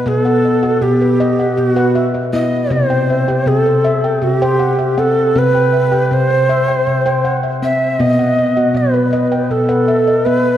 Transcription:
0.06 handpan B2 B3, native american-style wooden flute A4
0.25 handpan F#5
0.45 handpan D#5
0.63 handpan F#4 F#5
0.82 handpan B2, native american-style wooden flute G4
1.01 handpan B4
1.20 handpan D#5
1.39 handpan F#5
1.57 handpan B2, native american-style wooden flute F#4
1.76 handpan B4 F#5
1.95 handpan E5
2.14 handpan D#5
2.33 handpan B3 E4, native american-style wooden flute D#5
2.70 handpan C3 C4, native american-style wooden flute C5
2.90 handpan G5
3.10 handpan E5
3.28 handpan G4 G5
3.46 handpan C3, native american-style wooden flute A4
3.66 handpan C5
3.85 handpan E5
4.04 handpan G5
4.22 handpan C3, native american-style wooden flute F#4
4.37 native american-style wooden flute G4
4.42 handpan C5 G5
4.59 handpan F#5
4.79 handpan E5
4.98 handpan C4 F#5, native american-style wooden flute A4
5.36 handpan C3 C4, native american-style wooden flute B4
5.55 handpan G5
5.73 handpan E5
5.92 handpan G4 G5
6.11 handpan C3, native american-style wooden flute C5
6.30 handpan C5
6.49 handpan E5
6.68 handpan G5
6.87 handpan C3
7.06 handpan C5 G5
7.25 handpan F#5
7.43 handpan E5
7.62 handpan C4, native american-style wooden flute E5
7.99 handpan B2 B3, native american-style wooden flute D#5
8.19 handpan F#5
8.38 handpan D#5
8.57 handpan F#4 F#5
8.74 handpan B2, native american-style wooden flute B4
8.94 handpan B4
9.13 handpan D#5
9.32 handpan G5
9.51 handpan B2, native american-style wooden flute A4
9.69 handpan B4 F#5
9.88 handpan E5
10.07 handpan D#5
10.25 handpan B3 E5, native american-style wooden flute B4

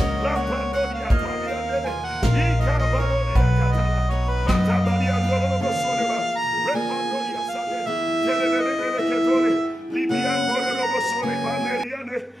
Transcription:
Already playing: upright bass C#2, mandolin A#3 F#4 F#5, steel-string acoustic guitar A#4
0.00 steel-string acoustic guitar F#2 C#3 F#3 A#3 C#4, mandolin C#5, harmonica D#5
0.35 steel-string acoustic guitar F#3 A#3 C#4 A#4, harmonica C#5, mandolin F#5, closed hi-hat
0.71 steel-string acoustic guitar F#3 A#3 C#4 A#4, mandolin C#5, harmonica F#5, closed hi-hat
0.93 harmonica F5
1.10 upright bass D#2, steel-string acoustic guitar D#3 F3 A#3 D#4 A#4, mandolin A#3 F5, harmonica D#5, kick, closed hi-hat
1.47 steel-string acoustic guitar A#3 D#4 A#4, mandolin A#4, harmonica F5, closed hi-hat
1.84 steel-string acoustic guitar F3 A#3 D#4 A#4, mandolin F4, harmonica G#5, closed hi-hat
2.05 harmonica F#5
2.22 upright bass A#1, steel-string acoustic guitar D#3 F3 A#3 D#4 A#4, mandolin A#4, harmonica F5, kick, snare, closed hi-hat
2.59 steel-string acoustic guitar F3 A#3 D#4 A#4, harmonica D#5, mandolin F5, closed hi-hat
2.79 harmonica D#5
2.97 steel-string acoustic guitar A#3 D#4 A#4, mandolin A#4, harmonica C#5, closed hi-hat
3.35 upright bass B1, steel-string acoustic guitar B2 F#3 B3 D#4 B4, mandolin B3 F#5, harmonica B4, kick, closed hi-hat
3.73 steel-string acoustic guitar B3 D#4 B4, mandolin B4, harmonica D#5, closed hi-hat
4.09 steel-string acoustic guitar F#3 B3 D#4 B4, mandolin D#4, harmonica C#5, closed hi-hat
4.29 harmonica B4
4.48 upright bass F#2, steel-string acoustic guitar B2 F#3 B3 D#4 B4, mandolin B4, harmonica D#5, kick, snare, closed hi-hat
4.84 steel-string acoustic guitar F#3 B3 D#4 B4, harmonica F5, closed hi-hat
5.23 steel-string acoustic guitar B3 D#4 B4, mandolin B4, closed hi-hat
5.60 steel-string acoustic guitar C#3 F3 A#3 F4 G#4, harmonica F5
5.97 steel-string acoustic guitar F3 A#3 F4 G#4
6.16 steel-string acoustic guitar A#3 F4 G#4
6.38 harmonica A#5
6.53 steel-string acoustic guitar A#3 F4 G#4
6.73 steel-string acoustic guitar C#3 F3 A#3 F4 G#4, harmonica G#5
7.10 steel-string acoustic guitar F3 A#3 F4 G#4
7.28 steel-string acoustic guitar A#3 F4 G#4
7.50 harmonica F5
7.67 steel-string acoustic guitar A#3 F4 G#4
7.86 steel-string acoustic guitar E3 B3 E4 G#4, harmonica E5
8.22 steel-string acoustic guitar E3 B3 E4 G#4
8.41 steel-string acoustic guitar B3 E4 G#4
8.61 harmonica D#5
8.79 steel-string acoustic guitar B3 E4 G#4
8.98 steel-string acoustic guitar E3 B3 E4 G#4, harmonica E5
9.34 steel-string acoustic guitar E3 B3 E4 G#4
9.53 steel-string acoustic guitar B3 E4 G#4
9.90 steel-string acoustic guitar B3 E4 G#4
10.09 steel-string acoustic guitar F#2 C#3 F#3 A#3 C#4 F#4, harmonica F#5
10.47 steel-string acoustic guitar F#3 A#3 C#4 F#4
10.66 steel-string acoustic guitar F#3 A#3 C#4 F#4
10.84 harmonica A#5
11.03 steel-string acoustic guitar F#3 A#3 C#4 F#4
11.22 steel-string acoustic guitar F#2 C#3 F#3 A#3 C#4 F#4, harmonica G#5
11.58 steel-string acoustic guitar F#3 A#3 C#4 F#4
11.78 steel-string acoustic guitar A#3 C#4 F#4

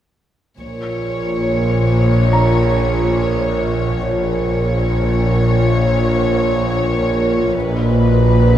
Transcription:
0.58 double bass section A#1, synth drone A#1, cello section A#2, glass harmonica F4 A#4 C#5, violin section C#5
2.33 grand piano A#5
4.07 synth drone A#1, double bass section A#1, cello section A#2, glass harmonica F4 A#4 C#5, violin section C#5
7.54 synth drone A#1, double bass section A#1, cello section A#2, glass harmonica F#4 B4 D#5, violin section B4

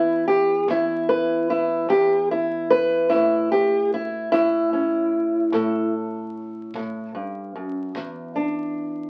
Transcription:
Already playing: steel-string acoustic guitar E2 E4 B4
0.28 steel-string acoustic guitar G4
0.68 steel-string acoustic guitar E2 E4, kick
1.09 steel-string acoustic guitar B4
1.50 steel-string acoustic guitar E4
1.89 steel-string acoustic guitar E2 G4, kick
2.31 steel-string acoustic guitar E4
2.70 steel-string acoustic guitar B4
3.10 steel-string acoustic guitar A2 E4, kick
3.52 steel-string acoustic guitar G4
3.94 steel-string acoustic guitar E4
4.32 steel-string acoustic guitar A2 E4, kick
4.73 steel-string acoustic guitar C#4
5.52 steel-string acoustic guitar A2 A4, kick
6.74 steel-string acoustic guitar A2, kick
7.15 steel-string acoustic guitar G2
7.55 steel-string acoustic guitar F#2
7.95 steel-string acoustic guitar E2, kick
8.36 steel-string acoustic guitar D4

